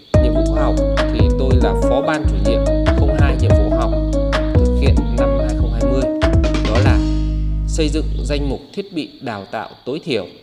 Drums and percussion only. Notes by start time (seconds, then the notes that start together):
0.14 kick, closed hi-hat
0.46 closed hi-hat
0.77 closed hi-hat
0.98 clap
1.19 kick
1.30 closed hi-hat
1.51 kick, closed hi-hat
1.61 closed hi-hat
1.82 closed hi-hat
2.14 closed hi-hat
2.45 closed hi-hat
2.66 closed hi-hat
2.87 clap
2.98 kick, cross-stick, closed hi-hat
3.18 kick, closed hi-hat
3.29 cross-stick
3.39 closed hi-hat
3.50 kick, closed hi-hat
3.82 closed hi-hat
4.13 closed hi-hat
4.34 clap
4.55 kick
4.66 closed hi-hat
4.86 kick, closed hi-hat
4.97 closed hi-hat
5.18 closed hi-hat
5.49 closed hi-hat
5.81 closed hi-hat
6.02 closed hi-hat
6.23 clap
6.33 kick, closed hi-hat
6.44 snare
6.54 snare, closed hi-hat
6.65 snare
6.75 snare, closed hi-hat
6.82 kick, closed hi-hat, crash
6.89 closed hi-hat